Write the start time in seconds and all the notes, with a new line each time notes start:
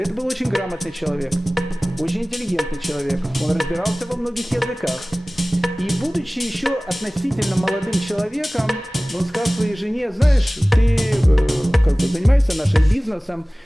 0.05 kick, muted conga, high conga, shaker
0.19 shaker
0.30 shaker
0.44 muted conga, low conga, shaker
0.55 kick, cross-stick, shaker
0.70 shaker
0.81 muted conga, shaker
0.96 shaker
1.06 kick, high conga, shaker
1.21 muted conga, shaker
1.32 high conga, shaker
1.46 high conga, shaker
1.57 kick, cross-stick, high conga, shaker
1.71 kick, muted conga, shaker
1.82 high conga, low conga, shaker
1.97 shaker
2.08 kick, muted conga, high conga, shaker
2.23 shaker
2.33 open hi-hat, shaker
2.48 mid tom, muted conga, shaker
2.59 kick, cross-stick, shaker
2.73 mid tom, shaker
2.84 open hi-hat, muted conga, shaker
2.99 shaker
3.10 kick, high conga, shaker
3.24 muted conga, low conga, shaker
3.35 open hi-hat, low conga, shaker
3.49 high conga, shaker
3.60 kick, cross-stick, shaker
3.75 muted conga, shaker
3.85 open hi-hat, high conga, shaker
4.01 shaker
4.11 kick, muted conga, high conga, shaker
4.26 shaker
4.36 open hi-hat, shaker
4.51 mid tom, muted conga, low conga, shaker
4.62 kick, cross-stick, shaker
4.77 mid tom, shaker
4.87 open hi-hat, muted conga, shaker
5.02 open hi-hat, shaker
5.12 kick, high conga, shaker
5.27 open hi-hat, muted conga, shaker
5.38 open hi-hat, high conga, shaker
5.52 high conga, shaker
5.63 kick, cross-stick, high conga, shaker
5.78 kick, muted conga, shaker
5.89 open hi-hat, high conga, low conga, shaker
6.04 shaker
6.14 kick, muted conga, high conga, shaker
6.30 shaker
6.40 open hi-hat, shaker
6.54 mid tom, muted conga, shaker
6.66 kick, cross-stick, shaker
6.81 mid tom, shaker
6.91 open hi-hat, muted conga, shaker
7.06 shaker
7.16 kick, high conga, shaker
7.31 muted conga, low conga, shaker
7.41 open hi-hat, low conga, shaker
7.56 high conga, shaker
7.67 kick, cross-stick, shaker
7.82 muted conga, shaker
7.93 open hi-hat, high conga, shaker
8.08 shaker
8.18 kick, muted conga, high conga, shaker
8.33 shaker
8.44 open hi-hat, shaker
8.58 mid tom, muted conga, low conga, shaker
8.69 kick, cross-stick, shaker
8.84 mid tom, shaker
8.94 open hi-hat, muted conga, low conga, shaker
9.09 open hi-hat, shaker
9.20 kick, high conga, shaker
9.35 cross-stick, open hi-hat, muted conga, shaker
9.45 open hi-hat, high conga, shaker
9.59 high conga, shaker
10.21 kick, crash, muted conga, high conga, shaker
10.37 shaker
10.47 open hi-hat, shaker
10.61 mid tom, muted conga, shaker
10.72 kick, cross-stick, shaker
10.87 mid tom, shaker
10.97 open hi-hat, muted conga, low conga, shaker
11.12 open hi-hat, low conga, shaker
11.23 kick, high conga, shaker
11.38 cross-stick, muted conga, shaker
11.49 open hi-hat, low conga, shaker
11.64 high conga, shaker
11.74 kick, cross-stick, shaker
11.89 muted conga, shaker
11.99 open hi-hat, high conga, shaker
12.14 shaker
12.25 kick, muted conga, high conga, shaker
12.40 shaker
12.50 open hi-hat, shaker
12.65 mid tom, muted conga, shaker
12.76 kick, cross-stick, shaker
12.91 mid tom, shaker